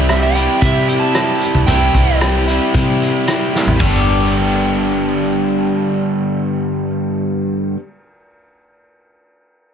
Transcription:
Already playing: C2 C3 E3 G3 C4 E4
0.09 G3 C4 E4 G4 E5, cross-stick, closed hi-hat
0.23 E5
0.35 C3 E3 G3 C4 E4 G5, closed hi-hat
0.61 C3 G3 C4 E4 G4 E5, kick, closed hi-hat
0.88 G5, closed hi-hat
1.00 A5
1.14 G3 C4 E4 G4, cross-stick, closed hi-hat
1.41 C4 E4 G4, closed hi-hat
1.55 C2, kick
1.66 C2 C3 E3 G3 C4 E4 G4 G5, kick, closed hi-hat
1.71 E4
1.94 C2 C4 E4 G4, kick, closed hi-hat
2.20 G3 C4 E4 G4, cross-stick, closed hi-hat
2.48 C3 E3 G3 C4 E4, closed hi-hat
2.74 C3 G3 C4 E4 G4, kick, closed hi-hat
3.02 closed hi-hat
3.27 G3 C4 E4 G4, cross-stick, closed hi-hat
3.53 C4 E4 G4, snare
3.67 A1, floor tom
3.76 G2 D3
3.80 G1 D3 G3 B3 D4 G4, kick, ride
3.85 B3 D4
3.90 G4

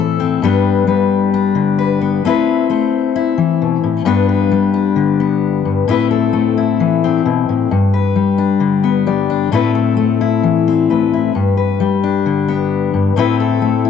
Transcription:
Already playing: A2 E3 A3 C4 E4
0.00 A4
0.20 C4
0.42 G2 G3 B3 D4 B4
0.87 G3 B4
1.34 D4
1.55 D3
1.78 B4
2.01 B3
2.25 A3 C4 E4 B4, muted steel-string acoustic guitar stroke
2.70 A3 C5
3.16 E4
3.38 E3
3.62 B2
3.84 A2
4.05 G2 G3 B3 D4 B4
4.29 B4
4.51 G3
4.74 D4
4.96 D3
5.20 B3
5.65 G2
5.88 A2 A3 C4 E4 B4
6.11 A4
6.33 A3
6.58 E4
6.80 E3
7.04 C4
7.25 B2
7.49 A2
7.71 G2
7.94 B4
8.16 G3
8.38 D4
8.60 D3
8.84 B3
9.07 G3 D5
9.30 D4
9.52 A2 A3 C4 E4 B4
9.75 A4
9.97 A3
10.21 E4
10.43 E3
10.68 C4
10.90 A3 B4
11.13 E4
11.35 G2
11.57 B4
11.80 G3
12.04 D4
12.26 D3
12.48 B3
12.94 G2
13.16 A2 A3 C4 E4 B4
13.40 A4
13.62 A3
13.85 E4

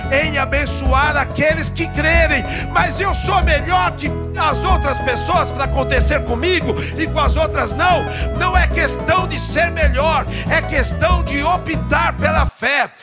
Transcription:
Already playing: E3 F#5
0.03 E1 A3 C#4 A4 C#5 E5, pandeiro, maracas
0.22 E1 E3 A3 C#4 E4 A4 C#5 E5, pandeiro, maracas, surdo
0.39 A4 C#5 E5, pandeiro, tamborim, maracas
0.52 C#5, muted cavaquinho stroke, pandeiro, maracas, surdo
0.67 E2 A3 C#4 A4 C#5 E5, pandeiro, maracas
0.86 E1 E3, pandeiro, tamborim, maracas, surdo
1.02 A3 C#4 A4 C#5 E5, pandeiro, tamborim, maracas
1.16 E4 A4 C#5 E5, pandeiro, maracas
1.30 A4 C#5 E5, pandeiro, tamborim, maracas
1.50 F#1 F#3 C#4 E4 A4 C#5 F#5, pandeiro, tamborim, maracas, surdo
1.66 muted cavaquinho stroke, pandeiro, maracas
1.80 C#4 E4 A4 C#5 F#5, pandeiro, maracas
1.95 C#2 A4 C#5 F#5, pandeiro, maracas
2.14 F#1 C#3, pandeiro, tamborim, maracas, surdo
2.31 C#4 E4 A4 C#5 F#5, pandeiro, tamborim, maracas
2.45 E4 A4 C#5 F#5, pandeiro, tamborim
2.59 F#1 A4 C#5 F#5, pandeiro, maracas
2.77 F#1 F#3 C#4 E4 A4 C#5 E5 F#5, pandeiro, maracas, surdo
2.95 A4 C#5 F#5, pandeiro, tamborim, maracas
3.09 F#5, muted cavaquinho stroke, pandeiro, maracas, surdo
3.23 C#2 C#4 E4 A4 C#5 F#5, pandeiro, maracas
3.41 F#1 C#3, pandeiro, tamborim, maracas, surdo
3.59 C#4 E4 A4 C#5 F#5, pandeiro, tamborim, maracas
3.72 E4 A4 C#5 F#5, pandeiro
3.87 A4 C#5 F#5, pandeiro, tamborim, maracas
4.06 E1 E3 B3 E4 G#4 B4 E5, pandeiro, tamborim, maracas, surdo
4.23 muted cavaquinho stroke, pandeiro, maracas
4.36 E4 G#4 B4 E5 G#5, pandeiro, maracas
4.50 B1 B3 E4 G#4 B4 E5, pandeiro, maracas
4.69 E1 B2, pandeiro, tamborim, maracas, surdo
4.86 G#4 B4 E5, pandeiro, tamborim, maracas
5.00 B3 E4 G#4 B4 E5, pandeiro, tamborim, maracas
5.15 E1 G#4 B4 E5, pandeiro, maracas
5.33 E1 E3 B3 E4 G#4 B4 E5 F#5, pandeiro, maracas, surdo
5.50 G#4 B4 E5, pandeiro, tamborim, maracas
5.64 C#2 E5, muted cavaquinho stroke, pandeiro, maracas, surdo
5.78 B3 E4 G#4 B4 E5, pandeiro, maracas
5.97 D2 B2, pandeiro, tamborim, maracas, surdo
6.14 B3 E4 G#4 B4 E5, pandeiro, tamborim, maracas
6.28 E2 E4 G#4 B4 E5, pandeiro, maracas
6.42 G#4 B4 E5, pandeiro, tamborim, maracas
6.61 E1 E3 B3 D4 G#4 B4 E5, pandeiro, tamborim, maracas, surdo
6.78 muted cavaquinho stroke, pandeiro, maracas
6.92 B3 D4 G#4 B4 E5, pandeiro
7.06 B1 G#4 B4 E5, pandeiro, maracas
7.26 E1 B2, pandeiro, tamborim, maracas, surdo
7.42 B3 D4 G#4 B4 E5, pandeiro, tamborim, maracas
7.55 D4 G#4 B4 E5, pandeiro, tamborim
7.70 E1 G#4 B4 E5 G5, pandeiro, maracas
7.89 E1 E3 B3 D4 G#4 B4 E5 G#5, pandeiro, maracas, surdo
8.06 G#4 E5 F#5, pandeiro, tamborim, maracas
8.20 B3 D4 G#4 E5, muted cavaquinho stroke, pandeiro, surdo
8.35 B1 G#4 B4 D#5 E5, pandeiro, maracas
8.54 B1 B2 D5, pandeiro, tamborim, maracas, surdo
8.71 B3 D4 G#4 B4 C#5 E5, pandeiro, tamborim, maracas
8.84 D4 G#4 B4 E5, pandeiro
8.99 G3 C#4 E4 G#4 A4 B4 E5, pandeiro, tamborim, maracas
9.18 A1 A2 G4 A4 C#5 E5, pandeiro, tamborim, maracas, surdo
9.35 E4, muted cavaquinho stroke, pandeiro, maracas
9.48 G3 C#4 E4 G4 A4 C#5 E5, pandeiro, maracas
9.62 E2 A4 C#5 E5, pandeiro, maracas
9.82 A1 E3, pandeiro, tamborim, maracas, surdo
9.98 G3 C#4 E4 A4 C#5 E5, pandeiro, tamborim, maracas
10.12 G4 A4 C#5 E5, pandeiro, tamborim, maracas
10.26 A1 G3 C#4 E4 A4 C#5 E5, pandeiro, maracas
10.45 A1 A2 G3 C#4 E4 G4 A4 C#5 E5, pandeiro, maracas, surdo
10.62 A4 C#5 E5 F#5, pandeiro, tamborim, maracas
10.75 G3 C#4 E4 E5, muted cavaquinho stroke, pandeiro, maracas, surdo
10.90 E2 A4 C#5 D5 E5, pandeiro, maracas
11.10 A1 E3 C#5, pandeiro, tamborim, maracas, surdo
11.26 G3 C#4 E4 A4 C#5 E5, pandeiro, tamborim, maracas
11.39 G4 A4 C#5 E5, pandeiro
11.55 A4 C#5 E5, pandeiro, tamborim, maracas
11.73 B1 B2 F#3 A3 D#4 A4 B4 D#5, pandeiro, tamborim, maracas, surdo
11.90 muted cavaquinho stroke, pandeiro, maracas
12.04 D#4 A4 B4 D#5, pandeiro, maracas
12.18 F#2 F#3 A3 D#4 A4 B4 D#5, pandeiro, maracas
12.37 B1 F#2, pandeiro, tamborim, maracas, surdo

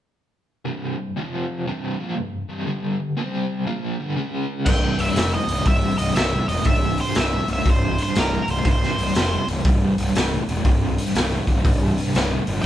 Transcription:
0.65 C2 G2 C3
0.98 C2 G2
1.16 F2 C3 F3
1.66 C2 G2 C3
2.00 A#2 F3 A#3
2.16 C2 G2
2.49 C2 G2 C3
2.66 G2 D3 G3
2.99 G2 D3
3.17 C3 G3 C4
3.65 A#2 F3 A#3
3.99 G2 D3 G3
4.16 C#3 G#3 C#4
4.66 C1 C2 G2 G5, kick, crash
4.98 C1 C2 G2 E5, open hi-hat
5.14 F1 C2 A2, snare, open hi-hat
5.34 D#5
5.48 C1 C2 A2, open hi-hat
5.66 C1 C2 G2 E5, kick, open hi-hat
5.98 C1 C2 G2 D#5, open hi-hat
6.15 C1 C2 A2 E5, snare, open hi-hat
6.48 E1 C2 A2 D#5, open hi-hat
6.64 C1 C2 G2 E5, kick, open hi-hat
6.98 C2 G2 C5, open hi-hat
7.15 C1 C2 A2 E5, snare, open hi-hat
7.48 C1 C2 A2, open hi-hat
7.53 E5
7.65 C1 C2 G2, kick, open hi-hat
7.70 C5
7.98 C2 G2, open hi-hat
8.03 C5
8.15 C1 C2 A2, snare, open hi-hat
8.20 A#4
8.48 C1 C2 A2 C5, open hi-hat
8.65 C1 C2 G2, kick, open hi-hat
8.71 C5
8.83 snare
8.98 C1 C2 G2, open hi-hat
9.15 F1 C2 A2, snare, open hi-hat
9.48 C1 C2 A2, open hi-hat
9.65 C1 C2 G2, kick, open hi-hat
9.98 C1 C2 G2, open hi-hat
10.15 C1 C2 A2, snare, open hi-hat
10.49 E1 C2 A2, open hi-hat
10.65 C1 C2 G2, kick, open hi-hat
10.98 C2 G2, open hi-hat
11.15 C1 C2 A2, snare, open hi-hat
11.47 C1 C2 A2, kick, open hi-hat
11.65 C1 C2 G2, kick, open hi-hat
11.98 C2 G2, open hi-hat
12.14 C1 C2 A2, snare, open hi-hat
12.46 G1 C2 A2, open hi-hat

